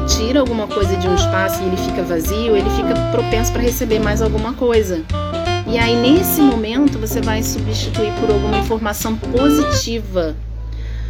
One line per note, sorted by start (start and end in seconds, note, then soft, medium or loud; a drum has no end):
0.00 0.34 D4 medium
0.09 0.45 D2 medium
0.09 0.64 D3 medium
0.09 0.64 G3 medium
0.09 0.64 C4 medium
0.09 0.64 F4 medium
0.09 ride medium
0.45 0.80 E2 medium
0.45 ride medium
0.69 0.86 D4 medium
0.69 snare medium
0.81 1.16 F2 medium
0.81 1.08 F4 medium
0.81 hi-hat pedal medium
0.94 floor tom medium
1.06 1.22 G4 loud
1.06 floor tom medium
1.17 1.52 G2 medium
1.17 1.58 E4 medium
1.17 kick medium
1.17 crash medium
1.52 1.87 F2 medium
1.52 hi-hat pedal medium
1.52 ride medium
1.57 2.13 F4 medium
1.76 2.22 C3 medium
1.76 2.22 A#3 medium
1.76 2.22 F4 medium
1.76 2.22 E5 medium
1.88 2.23 E2 medium
1.88 ride medium
2.24 2.59 D2 medium
2.24 2.50 D4 medium
2.24 ride medium
2.47 2.80 D3 medium
2.47 2.81 G3 medium
2.47 2.81 C4 medium
2.47 2.81 F4 medium
2.47 2.64 F4 medium
2.60 2.81 C2 medium
2.60 2.84 G4 medium
2.60 ride medium
2.82 2.94 C3 medium
2.82 2.94 F3 medium
2.82 2.94 A#3 medium
2.82 3.18 E4 medium
2.82 2.94 E4 medium
2.82 muted upright bass stroke soft
2.95 3.30 A#1 medium
2.95 hi-hat pedal medium
2.95 ride medium
3.19 3.64 F4 medium
3.19 ride soft
3.31 3.66 G1 medium
3.31 ride medium
3.54 3.66 D3 medium
3.54 3.66 G3 medium
3.54 3.66 C4 medium
3.54 3.66 F4 medium
3.67 4.01 A1 medium
3.67 hi-hat pedal medium
3.67 ride medium
3.90 4.35 C3 medium
3.90 4.36 F3 medium
3.90 4.36 A#3 medium
3.90 4.36 E4 medium
3.90 snare soft
3.90 ride soft
4.03 4.37 C2 medium
4.03 ride medium
4.25 ride soft
4.38 4.73 D2 medium
4.38 ride medium
4.73 5.08 E2 medium
4.73 hi-hat pedal medium
4.73 ride medium
5.09 5.44 F2 medium
5.09 5.32 D4 medium
5.09 ride medium
5.32 5.44 E4 medium
5.32 snare soft
5.45 5.66 G2 medium
5.45 5.59 F4 medium
5.45 ride medium
5.66 5.79 C3 medium
5.66 5.79 F3 medium
5.66 5.79 A#3 medium
5.66 5.79 E4 medium
5.66 muted upright bass stroke soft
5.66 kick soft
5.80 6.15 A2 medium
5.80 6.36 F4 medium
5.80 hi-hat pedal medium
5.80 ride medium
5.92 snare soft
6.02 6.49 C3 medium
6.02 6.49 F3 medium
6.02 6.49 A#3 medium
6.02 6.49 E5 medium
6.02 snare soft
6.15 6.37 F2 medium
6.15 ride medium
6.28 snare soft
6.38 6.51 G4 loud
6.38 muted upright bass stroke soft
6.38 snare soft
6.51 6.72 D2 medium
6.51 ride medium
6.74 6.86 D3 medium
6.74 6.86 G3 medium
6.74 6.86 C4 medium
6.74 6.87 F4 medium
6.74 muted upright bass stroke soft
6.86 7.21 A#1 medium
6.86 ride medium
7.10 7.56 D3 medium
7.10 7.56 G3 medium
7.10 7.56 C4 medium
7.10 7.56 F4 medium
7.22 7.57 F1 medium
7.22 hi-hat pedal medium
7.22 ride medium
7.45 ride soft
7.57 7.92 G1 medium
7.57 ride medium
7.70 snare soft
7.82 snare soft
7.93 8.28 A1 medium
7.93 8.49 F4 medium
7.93 hi-hat pedal medium
7.93 ride medium
8.16 8.63 D3 medium
8.16 8.63 G3 medium
8.16 8.63 C4 medium
8.16 8.63 F4 medium
8.16 ride soft
8.28 8.63 C2 medium
8.28 ride medium
8.52 8.60 G4 medium
8.52 snare medium
8.64 8.99 D2 medium
8.64 ride medium
9.00 9.35 E2 medium
9.00 hi-hat pedal medium
9.00 ride medium
9.22 9.69 D3 medium
9.22 9.69 G3 medium
9.22 9.69 C4 medium
9.22 9.69 F4 medium
9.22 ride soft
9.36 9.71 F2 medium
9.36 9.61 A4 medium
9.36 ride medium
9.59 9.76 D5 loud
9.59 snare soft
9.71 9.82 G2 medium
9.71 9.82 C5 medium
9.71 ride medium